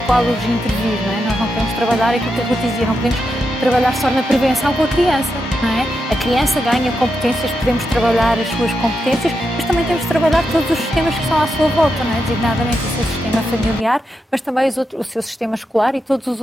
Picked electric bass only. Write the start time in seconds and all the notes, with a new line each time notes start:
0.09 A#1
0.39 A#1
0.70 A#1
1.30 A#1
1.91 A#1
2.21 A#1
2.51 A#1
2.81 B1
3.11 C1
3.71 C1
4.32 C1
4.62 C1
4.92 C1
5.22 C1
5.52 C1
6.12 C1
6.73 C1
7.03 C1
7.32 C1
7.63 A1
7.92 A#1
8.52 A#1
9.12 A#1
9.42 A#1
9.73 A#1
10.02 A#1
10.33 C1
10.93 C1
11.54 C1
11.84 C1
12.13 C1
12.43 C1
12.73 C1
13.03 F1
13.33 A#1
13.63 C1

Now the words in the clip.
qual urge intervir, não é? Nós não podemos trabalhar aquilo que a Ruth dizia, não podemos trabalhar só na prevenção com a criança, não é? A criança ganha competências, podemos trabalhar as suas competências, mas também temos de trabalhar todos os sistemas que são à sua volta, não é? Designadamente o seu sistema familiar, mas também outros, o seu sistema escolar e todos os